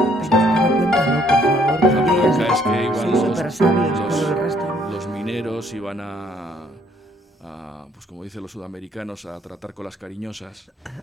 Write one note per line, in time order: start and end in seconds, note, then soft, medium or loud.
0.00 0.20 G#3 soft
0.00 0.20 A#3 soft
0.00 0.21 C4 soft
0.00 0.21 F#4 medium
0.00 0.29 A#5 medium
0.32 0.63 A1 medium
0.32 0.63 A2 medium
0.32 1.01 C5 medium
0.32 0.53 A5 loud
0.56 0.93 G5 medium
0.68 0.93 A3 soft
0.68 0.93 C4 soft
0.68 0.93 G4 medium
0.93 1.65 C#5 medium
0.93 1.30 F5 loud
1.06 1.38 D#2 medium
1.29 1.65 G5 loud
1.42 1.69 C#4 soft
1.42 1.69 D#4 soft
1.42 1.69 F4 soft
1.42 1.69 G4 medium
1.68 1.81 F5 medium
1.82 2.17 D2 medium
1.82 2.17 F#3 medium
1.82 2.63 C5 medium
1.82 2.06 F#5 medium
2.08 2.51 A#5 loud
2.22 2.52 A#3 medium
2.22 2.52 C4 soft
2.22 2.52 D4 soft
2.22 2.52 D#4 soft
2.22 2.52 F#4 medium
2.49 3.39 F#5 medium
2.49 3.38 C6 medium
2.65 3.05 G#2 medium
3.11 3.45 G#3 medium
3.11 3.45 A#3 soft
3.11 3.45 C4 soft
3.11 3.45 F#4 medium
3.60 7.28 G2 medium
3.60 7.28 F3 medium
3.60 7.29 G3 medium
3.60 7.30 A#3 medium
3.60 4.46 G5 medium
4.12 7.76 D4 soft
4.19 7.83 G4 soft
4.28 7.92 A#4 soft
4.37 8.01 D5 soft
4.47 8.11 G5 soft
4.58 8.22 A#5 soft
4.69 8.33 D6 soft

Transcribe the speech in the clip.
Claro, Pero, pero cuéntalo, por favor, Pues que la palanca es que iban los, súper sabios, los- pero el resto no. los mineros iban a, a, pues como dicen los sudamericanos, a tratar con las cariñosas